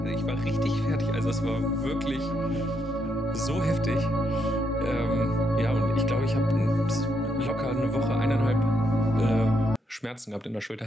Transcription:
Already playing: synth drone A1 A2, synth texture C#4 C#5
7.97 duduk A#3
8.52 analog synth pad A3, duduk C4, synth texture E4 E5
9.12 duduk C4
9.69 duduk D4

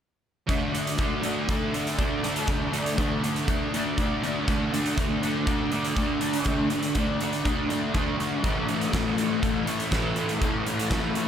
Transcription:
0.47 distorted electric guitar D3 A3 D4, kick, closed hi-hat
0.73 distorted electric guitar A3 D4, closed hi-hat
0.87 closed hi-hat
0.98 distorted electric guitar D3 A3 D4, kick, closed hi-hat
1.23 distorted electric guitar A3 D4, closed hi-hat
1.48 distorted electric guitar D3 A3 D4, kick, closed hi-hat
1.73 distorted electric guitar A3 D4, closed hi-hat
1.87 closed hi-hat
1.97 distorted electric guitar D3 A3 D4, kick, closed hi-hat
2.23 distorted electric guitar A3 D4, closed hi-hat
2.36 closed hi-hat
2.47 distorted electric guitar D3 A3 D4, kick, closed hi-hat
2.72 distorted electric guitar A3 D4, closed hi-hat
2.86 closed hi-hat
2.97 distorted electric guitar D3 A3 D4, kick, closed hi-hat
3.22 distorted electric guitar A3 D4, closed hi-hat
3.36 closed hi-hat
3.47 distorted electric guitar D3 A3 D4, kick, closed hi-hat
3.73 distorted electric guitar A3 D4, closed hi-hat
3.98 distorted electric guitar D3 A3 D4, kick, closed hi-hat
4.23 distorted electric guitar A3 D4, closed hi-hat
4.47 distorted electric guitar D3 A3 D4, kick, closed hi-hat
4.72 distorted electric guitar A3 D4, closed hi-hat
4.86 closed hi-hat
4.96 distorted electric guitar D3 A3 D4, kick, closed hi-hat
5.21 distorted electric guitar A3 D4, closed hi-hat
5.46 distorted electric guitar D3 A3 D4, kick, closed hi-hat
5.71 distorted electric guitar A3 D4, closed hi-hat
5.85 closed hi-hat
5.95 distorted electric guitar D3 A3 D4, kick, closed hi-hat
6.20 distorted electric guitar A3 D4, closed hi-hat
6.33 closed hi-hat
6.45 distorted electric guitar D3 A3 D4, kick, closed hi-hat
6.70 distorted electric guitar A3 D4, closed hi-hat
6.83 closed hi-hat
6.95 distorted electric guitar D3 A3 D4, kick, closed hi-hat
7.20 distorted electric guitar A3 D4, closed hi-hat
7.33 closed hi-hat
7.44 distorted electric guitar D3 A3 D4, kick, closed hi-hat
7.69 distorted electric guitar A3 D4, closed hi-hat
7.94 distorted electric guitar D3 A3 D4, kick, closed hi-hat
8.18 distorted electric guitar A3 D4, closed hi-hat
8.43 distorted electric guitar A2 E3 A3, kick, closed hi-hat
8.67 distorted electric guitar E3 A3, closed hi-hat
8.81 closed hi-hat
8.92 distorted electric guitar A2 E3 A3, kick, snare, closed hi-hat
9.16 distorted electric guitar E3 A3, closed hi-hat
9.40 distorted electric guitar A2 E3 A3, kick, closed hi-hat
9.65 distorted electric guitar E3 A3, closed hi-hat
9.80 closed hi-hat
9.91 distorted electric guitar A2 E3 A3, kick, snare, closed hi-hat
10.16 distorted electric guitar E3 A3, closed hi-hat
10.29 closed hi-hat
10.40 distorted electric guitar A2 E3 A3, kick, closed hi-hat
10.66 distorted electric guitar E3 A3, closed hi-hat
10.79 closed hi-hat
10.90 distorted electric guitar A2 E3 A3, kick, snare, closed hi-hat
11.15 distorted electric guitar E3 A3, closed hi-hat

